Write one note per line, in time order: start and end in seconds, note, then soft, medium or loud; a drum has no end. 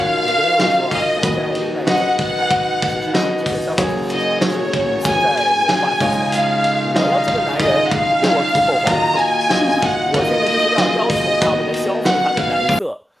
0.00 1.19 D#2 medium
0.00 1.19 D#3 medium
0.00 3.74 D#4 medium
0.00 0.58 F4 medium
0.00 0.60 F#4 medium
0.00 1.20 A#4 medium
0.00 1.25 C#5 medium
0.00 0.60 D#5 medium
0.00 1.20 D#5 medium
0.00 0.92 F5 loud
0.28 ride soft
0.58 1.07 F4 medium
0.58 1.07 F#4 medium
0.58 1.08 D#5 medium
0.58 snare medium
0.58 ride medium
0.91 1.55 D#5 medium
0.91 kick medium
0.91 open hi-hat medium
0.91 ride soft
1.22 3.74 D#2 medium
1.22 3.74 D#3 medium
1.22 1.71 F#4 medium
1.22 1.71 B4 medium
1.22 3.75 B4 medium
1.22 1.71 D#5 medium
1.22 5.97 F#5 medium
1.22 kick loud
1.22 hi-hat pedal medium
1.22 ride medium
1.55 ride medium
1.86 2.34 F#4 medium
1.86 2.35 B4 medium
1.86 2.35 D#5 medium
1.86 2.17 F#5 loud
1.86 snare loud
1.86 ride medium
2.19 3.42 F#5 loud
2.19 kick medium
2.19 ride medium
2.50 2.98 F#4 medium
2.50 2.98 B4 medium
2.50 2.99 D#5 medium
2.50 kick medium
2.50 ride medium
2.82 kick medium
2.82 ride medium
3.13 3.62 F#4 medium
3.13 3.62 B4 medium
3.13 3.62 D#5 medium
3.13 snare medium
3.13 ride medium
3.46 kick medium
3.46 open hi-hat medium
3.46 ride soft
3.77 5.97 F#1 medium
3.77 5.97 F#2 medium
3.77 8.83 C#4 medium
3.77 4.25 F#4 medium
3.77 4.26 G#4 medium
3.77 8.83 G#4 medium
3.77 4.26 C#5 loud
3.77 kick loud
3.77 hi-hat pedal medium
3.77 ride medium
4.10 4.40 D#5 medium
4.10 ride medium
4.41 4.89 F#4 medium
4.41 4.90 G#4 medium
4.41 5.01 C#5 medium
4.41 4.90 C#5 medium
4.41 snare loud
4.41 ride medium
4.73 kick medium
4.73 ride medium
5.05 5.53 F#4 medium
5.05 5.53 G#4 medium
5.05 5.54 C#5 medium
5.05 6.33 G#5 loud
5.05 kick medium
5.05 ride medium
5.37 ride soft
5.68 6.00 F#4 medium
5.68 6.01 G#4 medium
5.68 6.00 C#5 medium
5.68 snare medium
5.68 ride medium
6.00 8.51 C#2 medium
6.00 8.51 C#3 medium
6.00 6.77 D#4 medium
6.00 11.38 D#4 medium
6.00 6.77 F4 medium
6.00 6.77 C#5 loud
6.00 12.66 D#5 medium
6.00 kick medium
6.00 open hi-hat medium
6.00 ride soft
6.32 6.94 F5 medium
6.32 hi-hat pedal medium
6.32 ride medium
6.64 ride medium
6.94 7.43 D#4 medium
6.94 7.44 F4 medium
6.94 7.44 D#5 medium
6.94 7.55 F5 medium
6.94 snare loud
6.94 ride medium
7.28 kick medium
7.28 ride medium
7.59 8.07 D#4 medium
7.59 8.08 F4 medium
7.59 8.08 G#4 medium
7.59 7.84 D#5 medium
7.59 kick medium
7.59 ride medium
7.85 7.92 F#5 medium
7.90 8.86 F5 loud
7.90 kick medium
7.90 ride soft
8.22 8.71 D#4 medium
8.22 8.71 F4 medium
8.22 8.72 C#5 medium
8.22 snare medium
8.22 ride medium
8.55 kick medium
8.55 open hi-hat medium
8.55 ride soft
8.86 11.37 D#2 medium
8.86 11.37 D#3 medium
8.86 11.39 A#3 medium
8.86 9.34 F4 medium
8.86 9.35 F#4 medium
8.86 8.94 D5 medium
8.86 9.19 A#5 loud
8.86 kick loud
8.86 hi-hat pedal medium
8.86 ride medium
8.94 9.38 D#5 medium
9.19 9.82 G#5 loud
9.19 ride medium
9.49 9.98 F4 medium
9.49 9.99 F#4 medium
9.49 9.99 D#5 medium
9.49 snare loud
9.49 ride medium
9.82 10.15 F#5 loud
9.82 kick medium
9.82 ride medium
10.13 10.62 F4 medium
10.13 10.62 F#4 medium
10.13 10.63 A#4 medium
10.13 11.09 D#5 loud
10.13 kick medium
10.13 ride medium
10.46 ride medium
10.77 11.26 F4 medium
10.77 11.26 F#4 medium
10.77 11.27 G#4 medium
10.77 snare loud
10.77 ride medium
11.10 11.70 D#5 medium
11.10 kick medium
11.10 open hi-hat medium
11.10 ride soft
11.41 12.65 D#2 medium
11.41 12.65 D#3 medium
11.41 12.68 B3 medium
11.41 12.68 D#4 medium
11.41 11.89 F#4 medium
11.41 11.90 B4 medium
11.41 11.90 D#5 medium
11.41 kick loud
11.41 hi-hat pedal medium
11.41 ride medium
11.74 ride medium
12.04 12.53 F#4 medium
12.04 12.53 B4 medium
12.04 12.35 F#5 loud
12.04 12.54 F#5 medium
12.04 snare loud
12.04 ride medium
12.37 12.79 F5 loud
12.37 kick medium
12.37 ride medium
12.68 12.79 C#2 medium
12.68 12.79 C#3 medium
12.68 12.79 C#4 medium
12.68 12.79 F4 medium
12.68 12.79 G#4 medium
12.68 12.79 C#5 medium
12.68 12.79 F5 medium
12.68 kick medium
12.68 high tom soft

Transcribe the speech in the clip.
有的人又说啊，站在另外一个角度看。其实是这个消费市场是女性在有话事权的。我要这个男人为我涂口红，我现在就是要要求他，我在消费他的男色。